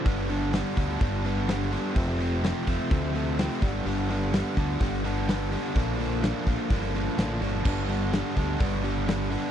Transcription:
<<
  \new Staff \with { instrumentName = "Overdriven electric guitar" } { \clef bass \time 4/4 \key g \mixolydian \tempo 4 = 126 <g, d g b d'>8 <g, d g b d'>8 <g, d g b d'>8 <g, d g b d'>8 <g, d g b d'>8 <g, d g b d'>8 <g, d g b d'>8 <g, d g b d'>8 | <f, c f a c'>8 <f, c f a c'>8 <f, c f a c'>8 <f, c f a c'>8 <f, c f a c'>8 <f, c f a c'>8 <f, c f a c'>8 <g, d g b d'>8 | <g, d g b d'>8 <g, d g b d'>8 <g, d g b d'>8 <g, d g b d'>8 <g, d g b d'>8 <g, d g b d'>8 <g, d g b d'>8 <g, d g b d'>8 | <bes, d f bes d'>8 <bes, d f bes d'>8 <bes, d f bes d'>8 <bes, d f bes d'>8 <bes, d f bes d'>8 <bes, d f bes d'>8 <bes, d f bes d'>8 <bes, d f bes d'>8 |
<g, d g b d'>8 <g, d g b d'>8 <g, d g b d'>8 <g, d g b d'>8 <g, d g b d'>8 <g, d g b d'>8 <g, d g b d'>8 <g, d g b d'>8 | }
  \new Staff \with { instrumentName = "Fingered electric bass" } { \clef bass \time 4/4 \key g \mixolydian g,,4. d,8 g,,2 | f,,4. f,,16 r16 d,4. g,,8 | g,,4. d,8 g,,2 | bes,,4. bes,,16 r16 g,,4 a,,8 g,,8 |
g,,4. d,8 g,,2 | }
  \new DrumStaff \with { instrumentName = "Drums" } \drummode { \time 4/4 <hho bd>8 hho8 <hho sn>8 <hho bd>8 <hho bd>8 hho8 <hho sn>8 hho8 | <hho bd>8 hho8 <hho sn>8 <hho bd>8 <hho bd>8 hho8 <hho sn>8 <hho bd>8 | hho8 hho8 <hho sn>8 <hho bd>8 <hho bd>8 hho8 <hho sn>8 hho8 | <hho bd>8 hho8 <hho sn>8 <hho bd>8 <hho bd>8 hho8 <hho sn>8 hho8 |
<cymc bd>8 hho8 <hho sn>8 <hho bd>8 <hho bd>8 hho8 <hho sn>8 hho8 | }
>>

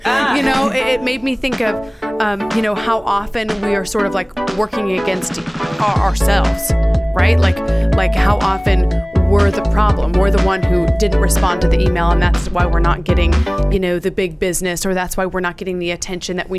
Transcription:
<<
  \new Staff \with { instrumentName = "Soft synth lead" } { \time 4/4 \key a \major \tempo 4 = 122 r1 | r1 | r1 | r8 cis''8 e''8 e''4 d''8 cis''8 cis''8 |
e''8 fis''4. e''4. r8 | r8 d''8 e''8 e''4 d''8 cis''8 b'8~ | b'8 r2. r8 | }
  \new Staff \with { instrumentName = "Synth stab" } { \time 4/4 \key a \major <a cis' e' a'>8 r16 <a cis' e' a'>8 r16 <a cis' e' a'>4 r8. <a cis' e' a'>8 r16 | <a d' fis' a'>8 r16 <a d' fis' a'>8 r16 <a d' fis' a'>4 r8. <a d' fis' a'>8 r16 | <b d' g' b'>8 r16 <b d' g' b'>8 r16 <b d' g' cis''>8 <b e' gis' b'>4 r16 <b e' gis' d''>8 r16 | <cis' e' a' cis''>16 r16 <cis' e' a' cis''>8 r8 <cis' e' a' cis''>8 r8 <cis' e' a' cis''>8 r16 <cis' e' a' cis''>8 r16 |
<cis' e' a' cis''>16 r16 <cis' e' a' cis''>8 r8 <cis' e' a' cis''>8 r8 <cis' e' a' cis''>8 r16 <cis' e' a' cis''>8 r16 | <d' fis' a' d''>16 r16 <d' fis' a' d''>8 r8 <d' fis' a' d''>8 r8 <d' fis' a' b'>8 r16 <d' fis' a' b'>8 r16 | <d' g' b' d''>16 r16 <d' g' b' d''>8 r8 <d' g' b' d''>8 r8 <d' g' b' d''>8 r16 <d' g' b' d''>8 r16 | }
  \new Staff \with { instrumentName = "Synth arpeggio sound" } { \time 4/4 \key a \major r1 | r1 | r1 | e16 a16 a'16 a16 cis'16 r16 e16 a'16 e16 r16 a'16 r16 cis'16 a16 e''16 a16 |
e16 a16 a'16 a16 cis'16 r16 e16 a'16 e16 r16 a'16 r16 cis'16 a16 e''16 a16 | fis16 a16 a'16 a16 d'16 r16 fis16 a'16 fis16 r16 a'16 r16 d'16 a16 fis''16 a16 | d16 g16 g'16 g16 b16 r16 d16 g'16 d16 r16 g'16 r16 b16 g16 d''16 g16 | }
  \new Staff \with { instrumentName = "Analog synth bass" } { \clef bass \time 4/4 \key a \major r1 | r1 | r1 | r8 a,,4 a,,4 e,4 a,,8~ |
a,,8 a,,4 a,,4 e,4 a,,8~ | a,,8 a,,4 a,,4 a,,4 a,,8~ | a,,8 g,,4 g,,4 d,4 g,,8 | }
  \new DrumStaff \with { instrumentName = "Drums" } \drummode { \time 4/4 r4 <hc sn>4 r4 <hc sn>4 | r4 <hc sn>4 r4 <hc sn>4 | r4 <hc sn>4 \tuplet 3/2 { sn16 sn16 sn16 sn16 sn16 sn16 sn16 sn16 sn16 sn16 sn16 sn16 } | <cymc hh bd>8 hh8 <hc hh sn>8 <hh bd>8 <hh bd>8 hh8 <hc hh sn>8 hh8 |
<hh bd>8 hh16 bd16 <hc hh sn>8 <hh bd>8 hh8 <hh bd>8 <hc hh sn>8 hh8 | <hh bd>8 hh8 <hc hh sn>8 <hh bd>8 <hh bd>8 hh8 <hc hh sn>8 hh8 | <hh bd>8 hh16 bd16 <hc hh sn>8 <hh bd>8 hh8 <hh bd>8 <hc hh sn>8 hh8 | }
>>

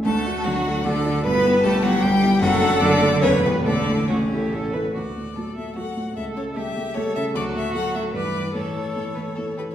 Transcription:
<<
  \new Staff \with { instrumentName = "Violin" } { \time 3/4 \key d \major \tempo 4 = 149 a''4 fis''4 d''4 | b''4 a''8 fis''8 g''4 | fis''4 d''4 cis''8 b'8 | d''4 cis''4. b'16 cis''16 |
d''4. e''8 fis''4 | e''8 cis''8 e''4 cis''8 e''8 | d''8 e''8 fis''8 e''8 d''4 | cis''2~ cis''8 b'16 cis''16 | }
  \new Staff \with { instrumentName = "Viola" } { \time 3/4 \key d \major fis'2 a'4 | b'4 g'2 | a'2 b'4 | a'4 fis'8 g'8 a'8 b'8 |
fis'4 a'4 fis'4 | a'4 g'4 a'4 | fis'2 b'4 | a'2~ a'8 r8 | }
  \new Staff \with { instrumentName = "Violin" } { \time 3/4 \key d \major a'4 fis'4 d'4 | b'4 a'8 fis'8 g'4 | fis'4 d'4 cis'8 b8 | d'4 cis'4. r8 |
r4 a'4 a'4 | r4 a'4 a'4 | a'4 a'4 b'4 | a'4 a'8 b'8 a'8 g'8 | }
  \new Staff \with { instrumentName = "Grand piano" } { \time 3/4 \key d \major <d, d>8 <d' fis' a'>8 <d, d>8 <d' fis' a'>8 <d, d>8 <d' fis' a'>8 | <g,, g,>8 <b e' g'>8 <g,, g,>8 <b e' g'>8 <g,, g,>8 <b e' g'>8 | <fis,, fis,>8 <a d' a'>8 <fis,, fis,>8 <a d' a'>8 <e,, e,>8 <b e' g'>8 | <a,, a,>8 <a e' a'>8 <a,, a,>8 <a e' a'>8 <a,, a,>8 <a e' a'>8 |
d,8 a,8 <a fis' a'>8 a8 <a fis' a'>8 a,8 | cis,8 cis8 <a g' a'>8 a8 <a g' a'>8 cis8 | d,8 a,8 <a fis' a'>8 a8 g,8 e'8 | a,8 e8 <a e' a'>8 a8 <a e' a'>8 e8 | }
  \new Staff \with { instrumentName = "Cello" } { \clef bass \time 3/4 \key d \major a4 fis4 d4 | b4 a8 fis8 g4 | fis4 d4 cis8 b,8 | d4 cis4. r8 |
r4 fis4 fis4 | r4 g4 g4 | fis4 fis4 e4 | e2~ e8 r8 | }
>>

